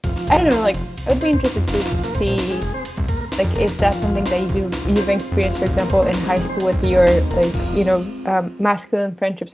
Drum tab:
CC |--------------------------------|--------------------------------|--------------------------------|--------------------------------|
RD |x---x---x---x---x---x---x---xxxx|x---x---x---x---x---x---x-x-x---|x---x---x---x---x---x---x---x---|x---x---x---x---x---x---x-x-x---|
SD |--o-----o---------o-----o---oooo|--o-----o-o-------------o-----o-|--o-----o-------o---o---------o-|--o-----o-o-------------o-----o-|
BD |o---o-----------------o---------|o---o-------------o-o-----------|o---o-------o-------------------|o---o-------------o-o-----------|

CC |x-------------------------------|
RD |--------------------------------|
SD |--------------------------------|
BD |o-------------------------------|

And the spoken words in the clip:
I don't know like I would be interested to see like if that's something that you've you've experienced for example in high school with your like you know um, masculine friendships.